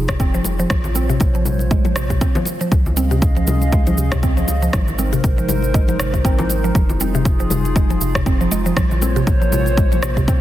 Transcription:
Already playing: sub bass F1, analog synth pad D#4 F4 G#4
0.08 synth pluck C3, kick, cross-stick, muted conga, shaker
0.20 synth pluck C4, kick, shaker
0.34 synth pluck F3, shaker
0.44 sub bass F1, muted conga, shaker
0.59 synth pluck F3, shaker
0.70 sub bass A#1, synth pluck F3, analog synth pad A#3 C5 C#5, kick, cross-stick, muted conga, high conga, shaker
0.84 low conga, shaker
0.94 synth pluck C4, muted conga, high conga, shaker
1.09 synth pluck C3, shaker
1.20 sub bass A#1, kick, muted conga, shaker
1.35 synth pluck F3, shaker
1.45 synth pluck C3, high conga, shaker
1.59 muted conga, shaker
1.71 synth pluck G#3, kick, shaker
1.85 synth pluck F3, muted conga, high conga, shaker
1.96 synth pluck C3, cross-stick, shaker
2.10 synth pluck C3, kick, muted conga, shaker
2.21 synth pluck C4, kick, shaker
2.35 synth pluck F3, low conga, shaker
2.45 muted conga, shaker
2.61 synth pluck F3, shaker
2.71 sub bass C#2, synth pluck F3, analog synth pad C#4 G#4 D#5 F5, kick, muted conga, shaker
2.86 low conga, shaker
2.96 synth pluck C4, muted conga, high conga, shaker
3.11 synth pluck C3, shaker
3.22 kick, muted conga, shaker
3.36 synth pluck F3, shaker
3.47 synth pluck C3, high conga, shaker
3.62 muted conga, shaker
3.72 synth pluck G#3, kick, shaker
3.87 synth pluck F3, muted conga, high conga, shaker
3.98 synth pluck C3, shaker
4.12 synth pluck C3, kick, cross-stick, shaker
4.23 synth pluck C4, kick, shaker
4.37 synth pluck F3, shaker
4.48 sub bass C#2, muted conga, shaker
4.62 synth pluck F3, shaker
4.73 sub bass G#1, synth pluck F3, analog synth pad G#3 D#4 A#4 C5, kick, cross-stick, muted conga, high conga, shaker
4.88 low conga, shaker
4.99 synth pluck C4, muted conga, high conga, shaker
5.13 synth pluck C3, shaker
5.24 sub bass G#1, kick, muted conga, shaker
5.38 synth pluck F3, shaker
5.49 synth pluck C3, high conga, shaker
5.62 muted conga, shaker
5.74 synth pluck G#3, kick, shaker
5.88 synth pluck F3, muted conga, high conga, shaker
6.00 sub bass G#1, synth pluck C3, cross-stick, shaker
6.14 synth pluck C3, kick, muted conga, shaker
6.25 synth pluck C4, kick, shaker
6.38 synth pluck F3, low conga, shaker
6.49 muted conga, shaker
6.64 synth pluck F3, shaker
6.75 sub bass F1, synth pluck F3, analog synth pad F4 G#4, kick, muted conga, shaker
6.89 low conga, shaker
7.00 synth pluck C4, muted conga, high conga, shaker
7.15 synth pluck C3, shaker
7.25 kick, muted conga, shaker
7.40 synth pluck F3, shaker
7.50 synth pluck C3, high conga, shaker
7.65 muted conga, shaker
7.76 synth pluck G#3, kick, shaker
7.90 synth pluck F3, muted conga, high conga, shaker
8.01 synth pluck C3, shaker
8.15 synth pluck C3, kick, cross-stick, muted conga, shaker
8.26 synth pluck C4, kick, shaker
8.41 synth pluck F3, shaker
8.51 sub bass F1, synth pluck G#3, muted conga, shaker
8.66 synth pluck F3, shaker
8.76 sub bass A#1, synth pluck F3, analog synth pad A#3 C5 C#5, kick, cross-stick, muted conga, high conga, shaker
8.91 low conga, shaker
9.01 synth pluck C4, muted conga, high conga, shaker
9.16 synth pluck C3, shaker
9.27 sub bass A#1, kick, muted conga, shaker
9.42 synth pluck F3, shaker
9.52 synth pluck C3, high conga, shaker
9.66 muted conga, shaker
9.77 synth pluck G#3, kick, shaker
9.92 synth pluck F3, muted conga, high conga, shaker
10.03 synth pluck C3, cross-stick, shaker
10.17 synth pluck C3, kick, muted conga, shaker
10.28 synth pluck C4, kick, shaker

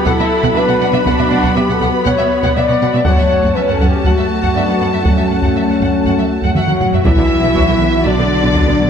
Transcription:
Already playing: trombone section F#3 B3, analog synth pad F#3 B3 F#4 F#5, grand piano B5 D6, violin section B5
0.06 cello section B2, viola section E4, french horn section A4, violin section F#5, taiko
0.19 cello section B2, violin section E5
0.43 cello section B2, violin section F#5, taiko
0.56 cello section B2, viola section D4, french horn section B4, violin section E5
0.69 cello section B2, violin section F#5
0.80 cello section B2, violin section F#5
0.93 cello section B2, violin section E5
1.05 cello section B2, viola section D4, french horn section F#4, violin section F#5, taiko
1.19 cello section B2, violin section E5
1.31 cello section B2, violin section F#5
1.43 cello section B2, violin section F#5, taiko
1.56 cello section B2, viola section B3, french horn section G4, violin section E5, grand piano D6
1.69 cello section B2, violin section F#5
1.73 french horn section A4
1.81 cello section B2, violin section F#5, taiko
1.90 french horn section B4
2.06 cello section B2, french horn section C#5, violin section F#5, taiko
2.19 cello section B2, violin section E5
2.43 cello section B2, violin section F#5, taiko
2.56 cello section B2, french horn section D5, violin section E5
2.68 cello section B2, violin section F#5
2.81 cello section B2, violin section F#5
2.94 cello section B2, violin section E5
3.05 cello section F#2, analog synth pad F#3 A3 F#4 F#5, trombone section F#3 A3, viola section A3, french horn section C#5, grand piano F#5, violin section F#5 A5, taiko
3.19 cello section F#2, violin section E5
3.31 cello section F#2, violin section F#5
3.42 cello section F#2, violin section F#5, taiko
3.55 cello section F#2, viola section C#4, french horn section B4, violin section E5
3.68 cello section F#2, french horn section A4, violin section F#5
3.80 cello section F#2, violin section F#5, taiko
3.88 french horn section G4
4.04 cello section F#2, viola section A3, french horn section F#4, violin section F#5, taiko
4.18 cello section F#2, violin section E5
4.42 cello section F#2, violin section F#5, taiko
4.55 cello section F#2, viola section B3, grand piano D4 D5, violin section E5
4.68 cello section F#2, violin section F#5
4.81 cello section F#2, violin section F#5
4.93 cello section F#2, violin section E5
5.04 cello section F#2, viola section A3, french horn section C#4, violin section F#5, taiko
5.17 cello section F#2, violin section E5
5.31 cello section F#2, violin section F#5
5.42 cello section F#2, violin section F#5, taiko
5.55 cello section F#2, violin section E5
5.69 cello section F#2, violin section F#5
5.80 cello section F#2, violin section F#5, taiko
6.05 cello section F#2, violin section F#5, taiko
6.18 cello section F#2, violin section E5
6.43 cello section F#2, violin section F#5, taiko
6.54 cello section F#2 F#3, french horn section F#4, violin section E5 F#5, taiko mid
6.68 cello section F#2, violin section F#5, taiko mid
6.80 cello section F#2, violin section F#5, taiko low-mid
6.93 cello section F#2, violin section E5, taiko low
7.04 detuned saw bass B1, double bass section B1, cello section E3, viola section F#3 D4, analog synth pad F#3 B3 F#4 F#5, trombone section F#3 B3, french horn section E4, violin section E5, taiko
7.18 double bass section B1, viola section D3 B3
7.43 double bass section B1, viola section D3 B3
7.55 double bass section B1, viola section F#3 D4, grand piano C#6, taiko
7.68 double bass section B1, viola section D3 B3
7.81 double bass section B1, viola section D3 F#3
8.05 double bass section B1, cello section D3, viola section F#3 D4, french horn section D4, violin section D5
8.18 double bass section B1, viola section D3 B3
8.43 double bass section B1, viola section D3 B3
8.55 double bass section B1, viola section F#3 D4, taiko
8.67 double bass section B1, viola section D3 B3
8.80 double bass section B1, viola section D3 F#3

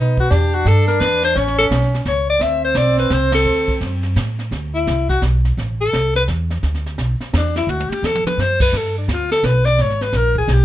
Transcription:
Already playing: upright bass B2, tenor saxophone B3, alto saxophone D#4
0.17 alto saxophone F#4, kick
0.30 upright bass E2, tenor saxophone D4, alto saxophone G4, brush sweep, kick, snare
0.54 alto saxophone F#4
0.65 upright bass G2, alto saxophone A4, kick, snare, hi-hat pedal
0.88 alto saxophone A#4, snare
1.00 upright bass E2, alto saxophone B4, kick, snare, hi-hat pedal
1.23 alto saxophone C5, snare
1.35 upright bass A1, tenor saxophone C#4, alto saxophone C#5, brush sweep, kick, snare
1.47 snare
1.59 alto saxophone A4, snare
1.70 upright bass B1, kick, snare, hi-hat pedal
1.83 snare
1.94 snare
2.05 upright bass C#2, alto saxophone C#5, kick, snare
2.30 alto saxophone D5
2.39 upright bass D2, tenor saxophone C4, alto saxophone E5, brush sweep, kick, snare
2.64 alto saxophone C5
2.74 upright bass B1, alto saxophone D5, kick, snare, hi-hat pedal
2.98 alto saxophone B4, snare
3.10 upright bass C2, alto saxophone C5, kick, snare, hi-hat pedal
3.32 alto saxophone A4, snare, ride
3.45 upright bass D2, brush sweep
3.68 kick
3.81 upright bass F#2, kick, snare
4.03 snare
4.16 upright bass A2, kick, snare, hi-hat pedal
4.39 snare
4.51 upright bass D2, brush sweep, kick, snare
4.75 alto saxophone E4
4.87 upright bass C2, kick, snare, hi-hat pedal
5.09 alto saxophone F#4, kick, snare
5.22 upright bass B1, kick, snare, hi-hat pedal
5.45 snare
5.57 upright bass A1, brush sweep, kick, snare
5.81 alto saxophone A4
5.93 upright bass C2, kick, snare, hi-hat pedal
6.15 alto saxophone B4, snare
6.28 upright bass E2, kick, snare, hi-hat pedal
6.50 snare
6.63 upright bass D2, brush sweep, kick, snare
6.75 snare
6.86 snare
6.98 upright bass B1, kick, snare, hi-hat pedal
7.20 muted upright bass stroke, snare
7.33 upright bass E2, kick, snare, hi-hat pedal
7.37 alto saxophone D4
7.56 alto saxophone E4, snare
7.67 upright bass D2, alto saxophone F#4, high tom
7.80 high tom
7.90 alto saxophone G4, muted upright bass stroke, high tom
8.02 upright bass E2, alto saxophone A4, snare, hi-hat pedal
8.15 mid tom
8.24 alto saxophone B4, muted upright bass stroke, mid tom
8.37 upright bass F#2, alto saxophone C5, snare
8.60 alto saxophone B4, kick, crash
8.73 upright bass G2, brush sweep, kick, snare
8.77 alto saxophone A4
8.98 alto saxophone D4
9.08 upright bass D2, kick, snare, hi-hat pedal
9.13 alto saxophone F4
9.31 alto saxophone A4, snare
9.43 upright bass B1, alto saxophone B4, kick, snare, hi-hat pedal
9.65 alto saxophone D5, snare
9.78 upright bass G#1, alto saxophone C#5, brush sweep, kick, snare
9.90 snare
10.01 alto saxophone B4, snare
10.13 upright bass A#1, alto saxophone A#4, kick, snare
10.35 alto saxophone G#4, kick
10.48 upright bass B1, kick, snare, hi-hat pedal
10.53 alto saxophone G4

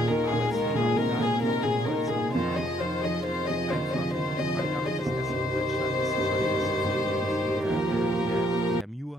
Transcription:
Already playing: felt piano D#2 A#2, cello A#2, violin section G#4, viola G#4
0.09 cello D#3, felt piano D#4, violin section A#4, viola A#4
0.31 cello A#2, violin section G#4, viola G#4, felt piano A#4
0.53 cello D#3, felt piano G#3, viola A#4, violin section A#4
0.75 felt piano A#2, cello A#2, viola G#4, violin section G#4
0.96 felt piano C3, cello D#3, viola A#4, violin section A#4
1.18 felt piano A#2, cello A#2, violin section G#4, viola G#4
1.42 felt piano C3, cello D#3, violin section A#4, viola A#4
1.63 felt piano A#2, cello A#2, violin section G#4, viola G#4
1.86 cello D#3, felt piano D#4, violin section A#4, viola A#4
2.08 cello A#2, violin section G#4, viola G#4, felt piano A#4
2.33 felt piano F2, cello D#3, viola F4, violin section C5
2.55 felt piano C3, cello F3, viola G#4, violin section D#5
2.79 cello D#3, felt piano D#4, viola F4, violin section C5
3.01 cello F3, viola G#4, felt piano G#4, violin section D#5
3.24 cello D#3, felt piano C4, viola F4, violin section C5
3.47 felt piano C3, cello F3, viola G#4, violin section D#5
3.71 felt piano D3, cello D#3, viola F4, violin section C5
3.91 felt piano C3, cello F3, viola G#4, violin section D#5
4.15 felt piano D3, cello D#3, viola F4, violin section C5
4.38 felt piano C3, cello F3, viola G#4, violin section D#5
4.60 cello D#3, felt piano D#4, viola F4, violin section C5
4.84 cello F3, viola G#4, felt piano G#4, violin section D#5
5.06 felt piano C2, cello D#3, viola G4, violin section C5
5.30 felt piano G2
5.51 felt piano D#4
5.74 felt piano G4
5.96 felt piano C4
6.18 felt piano G2
6.40 felt piano G#2
6.60 felt piano G2
6.84 felt piano G#2
7.06 felt piano G2
7.27 felt piano D#4
7.49 felt piano G4
7.67 felt piano D#2, cello F3, violin section A#4
7.90 felt piano A#2
8.11 felt piano F4
8.32 felt piano G4
8.53 felt piano A#3
8.74 felt piano A#2

